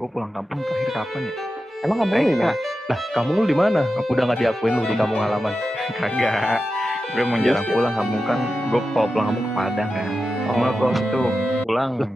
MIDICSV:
0, 0, Header, 1, 5, 480
1, 0, Start_track
1, 0, Tempo, 632244
1, 313, Time_signature, 6, 3, 24, 8
1, 8840, End_track
2, 0, Start_track
2, 0, Title_t, "Violin"
2, 0, Program_c, 0, 40
2, 3311, Note_on_c, 0, 79, 77
2, 3372, Note_off_c, 0, 79, 0
2, 3549, Note_on_c, 0, 78, 79
2, 3666, Note_off_c, 0, 78, 0
2, 3670, Note_on_c, 0, 76, 82
2, 3731, Note_off_c, 0, 76, 0
2, 3909, Note_on_c, 0, 74, 82
2, 3970, Note_off_c, 0, 74, 0
2, 4145, Note_on_c, 0, 76, 80
2, 4379, Note_off_c, 0, 76, 0
2, 4384, Note_on_c, 0, 78, 81
2, 4445, Note_off_c, 0, 78, 0
2, 4621, Note_on_c, 0, 79, 90
2, 4856, Note_off_c, 0, 79, 0
2, 4863, Note_on_c, 0, 81, 84
2, 5098, Note_off_c, 0, 81, 0
2, 5104, Note_on_c, 0, 83, 83
2, 5222, Note_on_c, 0, 81, 75
2, 5233, Note_off_c, 0, 83, 0
2, 5337, Note_off_c, 0, 81, 0
2, 5341, Note_on_c, 0, 79, 92
2, 6055, Note_off_c, 0, 79, 0
2, 6070, Note_on_c, 0, 78, 66
2, 6768, Note_off_c, 0, 78, 0
2, 6797, Note_on_c, 0, 78, 65
2, 7518, Note_on_c, 0, 80, 65
2, 7529, Note_off_c, 0, 78, 0
2, 7757, Note_off_c, 0, 80, 0
2, 7760, Note_on_c, 0, 78, 62
2, 7998, Note_on_c, 0, 76, 62
2, 8009, Note_off_c, 0, 78, 0
2, 8233, Note_off_c, 0, 76, 0
2, 8237, Note_on_c, 0, 76, 68
2, 8840, Note_off_c, 0, 76, 0
2, 8840, End_track
3, 0, Start_track
3, 0, Title_t, "Violin"
3, 0, Program_c, 1, 40
3, 436, Note_on_c, 1, 72, 76
3, 679, Note_on_c, 1, 71, 72
3, 691, Note_off_c, 1, 72, 0
3, 799, Note_off_c, 1, 71, 0
3, 804, Note_on_c, 1, 69, 76
3, 1034, Note_off_c, 1, 69, 0
3, 1039, Note_on_c, 1, 67, 75
3, 1099, Note_off_c, 1, 67, 0
3, 1284, Note_on_c, 1, 69, 73
3, 1527, Note_on_c, 1, 71, 77
3, 1538, Note_off_c, 1, 69, 0
3, 1764, Note_on_c, 1, 72, 76
3, 1775, Note_off_c, 1, 71, 0
3, 1998, Note_off_c, 1, 72, 0
3, 2003, Note_on_c, 1, 74, 76
3, 2063, Note_off_c, 1, 74, 0
3, 2245, Note_on_c, 1, 76, 75
3, 2355, Note_off_c, 1, 76, 0
3, 2360, Note_on_c, 1, 74, 71
3, 2468, Note_off_c, 1, 74, 0
3, 2473, Note_on_c, 1, 72, 80
3, 3189, Note_on_c, 1, 71, 66
3, 3200, Note_off_c, 1, 72, 0
3, 3307, Note_off_c, 1, 71, 0
3, 3312, Note_on_c, 1, 69, 63
3, 3425, Note_off_c, 1, 69, 0
3, 3430, Note_on_c, 1, 67, 69
3, 3477, Note_off_c, 1, 67, 0
3, 3550, Note_on_c, 1, 69, 67
3, 3661, Note_off_c, 1, 69, 0
3, 3666, Note_on_c, 1, 71, 66
3, 3777, Note_off_c, 1, 71, 0
3, 3782, Note_on_c, 1, 67, 67
3, 3898, Note_off_c, 1, 67, 0
3, 3903, Note_on_c, 1, 66, 64
3, 4021, Note_on_c, 1, 69, 69
3, 4033, Note_off_c, 1, 66, 0
3, 4137, Note_off_c, 1, 69, 0
3, 4141, Note_on_c, 1, 71, 68
3, 4190, Note_off_c, 1, 71, 0
3, 4259, Note_on_c, 1, 72, 69
3, 4308, Note_off_c, 1, 72, 0
3, 4381, Note_on_c, 1, 71, 73
3, 4495, Note_off_c, 1, 71, 0
3, 4500, Note_on_c, 1, 69, 67
3, 4615, Note_off_c, 1, 69, 0
3, 4620, Note_on_c, 1, 67, 74
3, 5339, Note_on_c, 1, 71, 71
3, 5350, Note_off_c, 1, 67, 0
3, 5576, Note_off_c, 1, 71, 0
3, 5580, Note_on_c, 1, 69, 66
3, 5826, Note_on_c, 1, 67, 68
3, 5838, Note_off_c, 1, 69, 0
3, 6063, Note_off_c, 1, 67, 0
3, 6067, Note_on_c, 1, 66, 63
3, 6116, Note_off_c, 1, 66, 0
3, 6192, Note_on_c, 1, 67, 58
3, 6438, Note_on_c, 1, 66, 63
3, 6449, Note_off_c, 1, 67, 0
3, 6555, Note_off_c, 1, 66, 0
3, 6560, Note_on_c, 1, 64, 59
3, 6800, Note_on_c, 1, 62, 65
3, 6812, Note_off_c, 1, 64, 0
3, 7039, Note_off_c, 1, 62, 0
3, 7043, Note_on_c, 1, 64, 56
3, 7104, Note_off_c, 1, 64, 0
3, 7278, Note_on_c, 1, 66, 64
3, 7338, Note_off_c, 1, 66, 0
3, 7516, Note_on_c, 1, 68, 61
3, 7759, Note_on_c, 1, 69, 60
3, 7770, Note_off_c, 1, 68, 0
3, 7996, Note_on_c, 1, 71, 56
3, 8007, Note_off_c, 1, 69, 0
3, 8232, Note_off_c, 1, 71, 0
3, 8236, Note_on_c, 1, 72, 63
3, 8840, Note_off_c, 1, 72, 0
3, 8840, End_track
4, 0, Start_track
4, 0, Title_t, "Viola"
4, 0, Program_c, 2, 41
4, 6073, Note_on_c, 2, 61, 61
4, 6802, Note_on_c, 2, 59, 62
4, 6814, Note_off_c, 2, 61, 0
4, 7514, Note_off_c, 2, 59, 0
4, 7519, Note_on_c, 2, 64, 67
4, 7632, Note_off_c, 2, 64, 0
4, 7637, Note_on_c, 2, 62, 64
4, 7872, Note_off_c, 2, 62, 0
4, 7877, Note_on_c, 2, 60, 67
4, 7994, Note_off_c, 2, 60, 0
4, 7997, Note_on_c, 2, 59, 70
4, 8234, Note_on_c, 2, 57, 74
4, 8245, Note_off_c, 2, 59, 0
4, 8470, Note_off_c, 2, 57, 0
4, 8475, Note_on_c, 2, 59, 72
4, 8716, Note_on_c, 2, 60, 73
4, 8728, Note_off_c, 2, 59, 0
4, 8840, Note_off_c, 2, 60, 0
4, 8840, End_track
5, 0, Start_track
5, 0, Title_t, "Cello"
5, 0, Program_c, 3, 42
5, 6068, Note_on_c, 3, 46, 57
5, 6311, Note_on_c, 3, 50, 54
5, 6323, Note_off_c, 3, 46, 0
5, 6555, Note_on_c, 3, 49, 55
5, 6566, Note_off_c, 3, 50, 0
5, 6795, Note_on_c, 3, 47, 59
5, 6807, Note_off_c, 3, 49, 0
5, 7514, Note_off_c, 3, 47, 0
5, 7518, Note_on_c, 3, 44, 56
5, 8235, Note_on_c, 3, 45, 63
5, 8246, Note_off_c, 3, 44, 0
5, 8474, Note_off_c, 3, 45, 0
5, 8477, Note_on_c, 3, 43, 62
5, 8710, Note_off_c, 3, 43, 0
5, 8715, Note_on_c, 3, 45, 61
5, 8840, Note_off_c, 3, 45, 0
5, 8840, End_track
0, 0, End_of_file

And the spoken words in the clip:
Gue pulang kampung terakhir kapan ya? Emang kampung lu di mana? Lah, kamu lu di mana? Udah nggak diakuin lu di Kampung. halaman. Kagak. Gue emang Yes, jarang ya. pulang kampung kan. Gue kalau pulang kampung ke Padang kan. Cuma gue Oh, waktu itu pulang